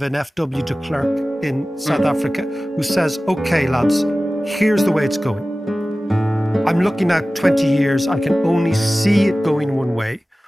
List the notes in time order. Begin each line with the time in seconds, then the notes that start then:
0.53 E2
1.01 A3 C#4
1.98 A3 C#4
2.89 A3 C#4
3.37 E2
3.82 G#3 D4
4.77 G#3 D4
5.67 G#3 D4
6.10 A2
6.54 A3 C#4
7.44 A3 C#4
8.29 A3 C#4
8.71 A2
9.16 A3 C#4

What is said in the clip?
an FW de Klerk in South mm. Africa, who says, okay, lads, here's the way it's going. I'm looking at 20 years, I can only see it going one way.